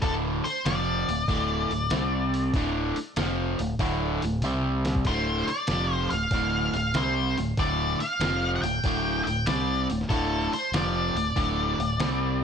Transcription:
0.02 D1 D2 A2 D3 A4, kick, open hi-hat
0.44 C5, muted fingered electric bass stroke, muted overdriven electric guitar stroke, open hi-hat
0.65 F1 F2 C3 F3 D5, snare, open hi-hat
1.09 D1 D2 A2, open hi-hat
1.28 D1 D2 A2 D3, kick, open hi-hat
1.70 D1 D2 A2, open hi-hat
1.90 C2 C3 G3 C4, snare, open hi-hat
2.34 open hi-hat
2.54 D1 D2 A2 D3, kick, open hi-hat
2.96 muted fingered electric bass stroke, muted overdriven electric guitar stroke, open hi-hat
3.16 F1 F2 C3 F3, snare, open hi-hat
3.59 D1 D2 A2, open hi-hat
3.79 D1 D2 A2 D3, kick, open hi-hat
4.22 D1 D2 A2, open hi-hat
4.42 C2 C3 G3 C4, open hi-hat, high tom
4.85 snare, open hi-hat
4.95 kick
5.05 D1 D2 A2 D3 C5, kick, open hi-hat
5.48 D5, muted fingered electric bass stroke, muted overdriven electric guitar stroke, open hi-hat
5.67 F1, snare, open hi-hat
5.71 F2 C3 F3
5.94 C5
6.10 D1 D2 F5, open hi-hat
6.15 A2
6.31 D1 D2 A2 D3, kick, open hi-hat
6.74 D1 D2 A2 F5, open hi-hat
6.94 C2 C3 G3 C4 C5, snare, open hi-hat
7.38 D1 D2 A2, open hi-hat
7.57 D1 D2 A2 D3 D5, kick, open hi-hat
8.00 F5, muted fingered electric bass stroke, muted overdriven electric guitar stroke, open hi-hat
8.19 F1 F2 C3 F3, snare, open hi-hat
8.56 F#5
8.62 D1 D2 A2 G5, open hi-hat
8.84 D1 D2 A2 D3, kick, open hi-hat
9.24 D1 D2 A2 G5, open hi-hat
9.46 C2 C3 G3 C4 D5, snare, open hi-hat
9.90 D1 D2 A2, open hi-hat
10.01 snare
10.09 D1 D2 A2 D3 A4, kick, open hi-hat
10.53 C5, muted fingered electric bass stroke, muted overdriven electric guitar stroke, open hi-hat
10.72 F1 F2 C3 F3 D5, snare, open hi-hat
11.15 D1 D2 A2, open hi-hat
11.36 D1 D2 A2 D3, kick, open hi-hat
11.79 D1 D2 A2, open hi-hat
11.99 C2 C3 G3 C4, snare, open hi-hat

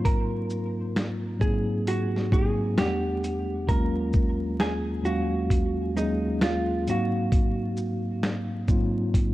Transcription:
Already playing: G#2 F#3 A#3 C4 D#4 F4
0.05 A#4, kick, closed hi-hat
0.50 shaker
0.96 finger snap, snare, closed hi-hat
1.39 G#2 F#3 A#3 C4 D#4 G#4, kick, shaker
1.87 F#4, closed hi-hat
2.16 snare
2.30 G#2 F#3 A#3 C4 D#4 G#4, kick, shaker
2.78 E2 F#3 A3 B3 D4 G4 F#5, finger snap, snare, closed hi-hat
2.85 G3
3.24 closed hi-hat, shaker
3.67 D#2 F#3 G#3 A#3 C#4 F4 A#4, kick, closed hi-hat
4.13 kick, shaker
4.60 G#4, finger snap, snare, closed hi-hat
5.03 D#2 F#3 G#3 A#3 C#4 F#4 F5, shaker
5.50 kick, closed hi-hat
5.95 D#2 F#3 G#3 A#3 C#4 D#4 G#4, shaker
6.41 F4, finger snap, snare, closed hi-hat
6.87 G#2 F#3 A#3 C4 D#4 F#4 F5, closed hi-hat, shaker
7.32 kick, closed hi-hat
7.77 shaker
8.23 finger snap, snare, closed hi-hat
8.67 G#2 F#3 A#3 C4 D#4 F4, kick, shaker
9.14 kick, closed hi-hat

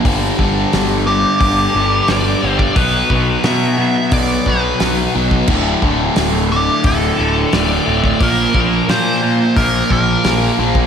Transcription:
0.04 G1 G2 D3 G3, kick, open hi-hat
0.38 G1 G2 D3 G3, kick
0.72 G1 G2 D3 G3, snare, open hi-hat
1.07 G2 D3 G3 G4
1.40 G1 G2 D3 G3 G4, kick, open hi-hat
1.74 G1 G2 D3 G3
2.08 G1 G2 D3 G3 D5, snare, open hi-hat
2.42 G1 G2 D3 G3
2.59 D5, kick
2.75 B1 B2 F#3 B3 B4, kick, open hi-hat
3.10 B1 B2 F#3 B3, kick
3.44 B2 F#3 B3 E5, snare, open hi-hat
3.77 B2 F#3 B3
4.11 B1 B2 F#3 B3 D5, kick, open hi-hat
4.46 B1 B2 F#3 B3 B4, kick
4.80 B1 B2 F#3 B3, snare, open hi-hat
5.15 B1 B2 F#3 B3
5.31 kick
5.47 D1 D2 A2 D3, kick, crash
5.82 D1 D2 A2 D3, kick
6.16 D1 D2 A2 D3, snare, open hi-hat
6.51 D2 A2 D3 G4
6.84 D1 D2 A2 D3 A4, kick, open hi-hat
7.18 D1 D2 A2 D3
7.52 D1 D2 A2 D3 D5, snare, open hi-hat
7.86 D1 D2 A2 D3
8.04 D5, kick
8.20 A#1 A#2 F3 A#3 A#4, kick, open hi-hat
8.54 A#1 A#2 F3 A#3, kick
8.88 A#2 F3 A#3 C5, snare, open hi-hat
9.22 A#2 F3 A#3
9.56 A#1 A#2 F3 A#3 A#4, kick, open hi-hat
9.90 A#1 A#2 F3 A#3 A#4, kick
10.24 A#1 A#2 F3 A#3, snare, open hi-hat
10.59 A#1 A#2 F3 A#3
10.75 kick

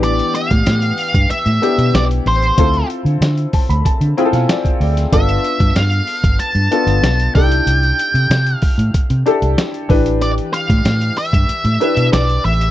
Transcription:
Already playing: A1 E3 B3 D4 G4
0.03 D5, closed hi-hat
0.19 closed hi-hat
0.35 F5, closed hi-hat
0.51 A2, kick, closed hi-hat
0.66 A2, snare, closed hi-hat
0.82 closed hi-hat
0.98 open hi-hat
1.14 G2, kick, closed hi-hat
1.30 E5, muted fingered electric bass stroke, closed hi-hat
1.46 A2, closed hi-hat
1.62 B3 D4 E4 G4, closed hi-hat
1.78 B2, closed hi-hat
1.94 B1 D5, snare, closed hi-hat
2.11 closed hi-hat
2.26 A1 C5, open hi-hat
2.42 closed hi-hat
2.58 D2 C4 E4 F4 A4, kick, closed hi-hat
2.74 closed hi-hat
2.90 closed hi-hat
3.05 D3, closed hi-hat
3.21 D3, snare, closed hi-hat
3.37 closed hi-hat
3.53 A5, kick, open hi-hat
3.69 D2 B5, closed hi-hat
3.85 A5, kick, closed hi-hat
4.01 D3, closed hi-hat
4.17 C4 E4 F4 G#4 G5, closed hi-hat
4.25 A4
4.33 B2 F5, snare, closed hi-hat
4.49 D5, snare, closed hi-hat
4.65 kick, closed hi-hat
4.80 D2 D5, open hi-hat
4.97 snare, closed hi-hat
5.12 G1 B3 D4 F4 A4 E5, kick, closed hi-hat
5.29 closed hi-hat
5.44 closed hi-hat
5.60 G2, kick, closed hi-hat
5.76 G2 F5, snare, closed hi-hat
5.92 closed hi-hat
6.07 open hi-hat
6.24 G1, kick, closed hi-hat
6.39 A5, muted fingered electric bass stroke, closed hi-hat
6.55 G2, closed hi-hat
6.71 B3 D4 F4 A4, closed hi-hat
6.86 G1, closed hi-hat
7.03 B1, snare, closed hi-hat
7.20 closed hi-hat
7.35 C2 D4 D#4 G4 A4 G5, kick, open hi-hat
7.42 E4
7.52 closed hi-hat
7.66 C2, closed hi-hat
7.83 closed hi-hat
7.99 closed hi-hat
8.14 C3, closed hi-hat
8.30 C3, snare, closed hi-hat
8.47 closed hi-hat
8.57 F5
8.62 kick, open hi-hat
8.78 A2, closed hi-hat
8.94 muted fingered electric bass stroke, kick, closed hi-hat
9.10 C3, closed hi-hat
9.26 D4 E4 G4 A4, closed hi-hat
9.42 C2, closed hi-hat
9.58 snare, closed hi-hat
9.74 closed hi-hat
9.89 A1 E3 D4 G4 B4, kick, open hi-hat
10.06 closed hi-hat
10.22 D5, closed hi-hat
10.38 closed hi-hat
10.54 F5, closed hi-hat
10.70 A2, kick, closed hi-hat
10.85 A2, snare, closed hi-hat
11.01 closed hi-hat
11.17 E5, open hi-hat
11.33 G2, kick, closed hi-hat
11.49 muted fingered electric bass stroke, closed hi-hat
11.65 A2, closed hi-hat
11.80 D4 E4 G4 B4, closed hi-hat
11.97 B2, closed hi-hat
12.13 B1 D5, snare, closed hi-hat
12.29 closed hi-hat
12.45 A1 E5, open hi-hat
12.61 closed hi-hat

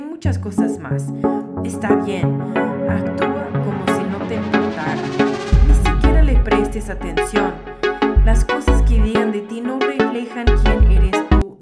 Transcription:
0.25 F#2 F#3 A3 C#4 G#4 C#5, riser
0.58 A3 C#4 F#4 G#4
0.91 C#3
1.24 A3 C#4 F#4 G#4
1.57 F#2
1.90 A3 C#4 F#4 G#4
2.23 C#3
2.56 A3 C#4 F#4 B4
2.89 F#2
3.22 A3 C#4 F#4 G#4
3.55 C#3
3.87 A3 C#4 F#4 G#4
4.21 F#2
4.54 A3 C#4 F#4 G#4
4.86 C#3
5.19 A3 C#4 F#4 G#4
5.52 F#1, impact
5.85 F#4 G#4
6.04 G#1 A3 C#4 F#4 A4
6.51 A3 C#4 F#4 G#4
7.17 F#4 G#4
7.36 A3 C#4 F#4 G#4
7.83 F#4 G#4
8.02 A3 C#4 F#4 G#4
8.16 F#1
8.49 F#4 B4
8.68 G#1 A3 C#4 F#4 B4
9.15 A3 C#4 F#4 G#4
9.81 F#4 G#4
10.00 A3 C#4 F#4 A4
10.47 F#1 F#4 G#4
10.66 A3 C#4 F#4 B4
10.80 G#1
11.13 D#4 G#4
11.31 A1 G#3 B3 D#4 F#4

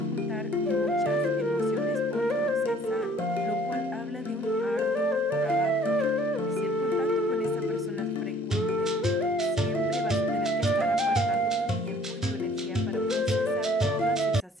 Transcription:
Already playing: D4 E4
0.00 F3
0.18 G4
0.53 F4
0.66 C5 D5
0.71 F4
0.88 F5
1.06 D3 A4 D5
1.24 E4 C5
1.41 A#4
1.59 A3 A4
1.77 D4 D5
1.95 C5
2.13 A#3 A#4
2.30 C5 D5
2.48 C5
2.66 A#4
2.84 A4 A#4
3.03 G4
3.11 G4
3.19 F3 C5 F5
3.37 G4
3.72 C4
4.25 A3
4.43 A4 A#4
4.60 A#4
4.77 A4 C5
4.95 A4 D5
5.12 C5
5.30 D3 A4 D5
5.47 E4 F5
5.65 E5
5.83 A3 D5
6.01 D4 C5
6.18 D5
6.37 F3 A4
6.56 G4
6.92 F4
7.09 F4
7.44 D3 A4
7.62 E4
7.98 A3
8.16 D4
8.51 F3 A4, shekere
8.69 G4
8.86 shekere
9.03 F4 C5, shekere
9.21 F4 F5
9.39 E5, shekere
9.56 D3 A4 D5, shekere
9.74 E4 E5
9.92 F5, shekere
10.10 A3 D5, shekere
10.28 D4 F5
10.45 E5, shekere
10.62 A#3 D5, shekere
10.81 C5 F5
10.98 G5, shekere
11.15 A#4 F5, shekere
11.34 A#4
11.51 shekere
11.69 F3 C5, shekere
11.87 G4
12.04 shekere
12.22 C4, shekere
12.40 F4
12.58 shekere
12.75 A3, shekere
12.93 A4 A#4
13.10 C5, shekere
13.27 A4 C5, shekere
13.46 A4 D5
13.63 E5, shekere
13.80 D3 A4 D5, shekere
13.99 E4 F5
14.16 E5, shekere
14.34 A3 D5, shekere

